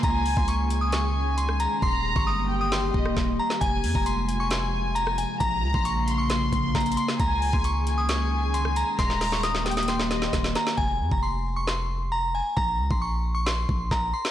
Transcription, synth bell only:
\new Staff \with { instrumentName = "Synth bell" } { \time 4/4 \key f \minor \tempo 4 = 134 bes''8. c'''16 des'''8. ees'''16 des'''4 c'''8 bes''8 | c'''8. des'''16 ees'''8. ees'''16 c'''4. bes''8 | aes''8. bes''16 c'''8. des'''16 c'''4 bes''8 aes''8 | bes''8. c'''16 des'''8. des'''16 c'''4 bes''8 c'''8 |
bes''8. c'''16 des'''8. ees'''16 des'''4 c'''8 bes''8 | c'''8. des'''16 ees'''8. ees'''16 c'''4. bes''8 | aes''8. bes''16 c'''8. des'''16 c'''4 bes''8 aes''8 | bes''8. c'''16 des'''8. des'''16 c'''4 bes''8 c'''8 | }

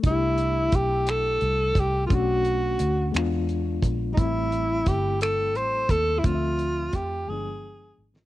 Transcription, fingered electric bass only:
\new Staff \with { instrumentName = "Fingered electric bass" } { \clef bass \time 6/8 \key c \major \tempo 4. = 58 c,4 b,,4 c,8 c,8 | b,,4 d,8 e,4 bes,,8 | a,,4 g,,4 a,,8 ees,8 | d,4 f,8 g,,4 aes,,8 | }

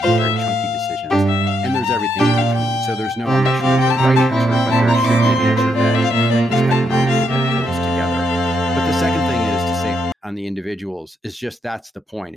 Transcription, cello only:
\new Staff \with { instrumentName = "Cello" } { \clef bass \time 3/4 \key f \major \tempo 4 = 166 a,4 r2 | g,4 r2 | bes,4 r2 | c4 c4 c4 |
bes,4 bes,4 bes,4 | a,4 a,4 bes,4 | c4 c4 c4 | f,2.~ |
f,2. | }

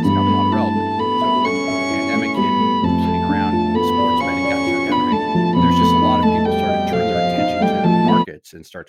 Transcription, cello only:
\new Staff \with { instrumentName = "Cello" } { \time 6/8 \key d \lydian \tempo 4. = 43 b8 a8 b8 cis'4 b8 | a4 b8 cis'8. b16 a8 | b8. a16 g8 f8. g16 a16 b16 | }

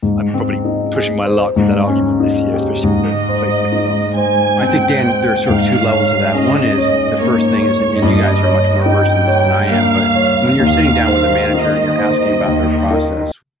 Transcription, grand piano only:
\new Staff \with { instrumentName = "Grand piano" } { \time 3/4 \key aes \major \tempo 4 = 67 \tuplet 3/2 { aes,8 c'8 ees'8 aes'8 c''16 r16 aes,8 des'8 ees'8 g'8 } | aes,8 c''8 ees'8 c''8 c'8 c''8 | aes,8 des''8 des'8 des''8 bes8 des''8 | g,8 des''8 ees'8 des''8 bes8 des''8 |
ees,8 c''8 ees'8 c''8 ees,8 <ees' bes'>8 | }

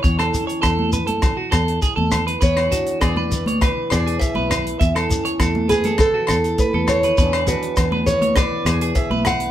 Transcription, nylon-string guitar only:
\new Staff \with { instrumentName = "Nylon-string guitar" } { \clef bass \time 4/4 \key e \mixolydian \tempo 4 = 101 << { r8 cis'2.~ cis'8 | r8 d'8 b2. | r8 cis'8 a2. | <e d' gis'>8 d'8 b2. | } \\ { e,2~ e,8 e,4. | e,4. e4 b,4. | e,4. e4 e,4. | e,4. e4 b,4. | } >> }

